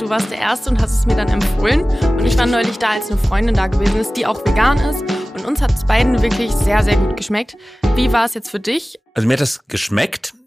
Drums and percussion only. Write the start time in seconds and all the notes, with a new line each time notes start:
0.06 shaker
0.18 snare, clap, closed hi-hat, shaker
0.36 shaker
0.49 open hi-hat
0.66 shaker
0.79 kick, closed hi-hat, shaker
0.97 shaker
1.10 kick, closed hi-hat
1.28 kick, closed hi-hat, shaker
1.40 snare, clap, closed hi-hat, shaker
1.59 shaker
1.71 kick, closed hi-hat
1.90 shaker
2.02 kick, closed hi-hat, shaker
2.20 shaker
2.32 kick, closed hi-hat, shaker
2.51 shaker
2.63 snare, clap, closed hi-hat, shaker
2.81 shaker
2.93 open hi-hat
3.11 shaker
3.24 kick, closed hi-hat, shaker
3.43 shaker
3.55 kick, closed hi-hat
3.73 kick, closed hi-hat, shaker
3.85 snare, clap, closed hi-hat, shaker
4.04 shaker
4.16 closed hi-hat
4.35 shaker
4.47 kick, closed hi-hat, shaker
4.65 shaker
4.77 kick, closed hi-hat, shaker
4.95 shaker
5.08 snare, clap, closed hi-hat, shaker
5.25 shaker
5.38 closed hi-hat, shaker
5.56 shaker
5.69 kick, closed hi-hat, shaker
5.88 shaker
5.99 kick, closed hi-hat, shaker
6.18 kick, closed hi-hat, shaker
6.30 snare, clap, closed hi-hat, shaker
6.49 shaker
6.61 kick, closed hi-hat
6.79 kick, shaker
6.91 kick, snare, shaker
7.83 kick, snare, shaker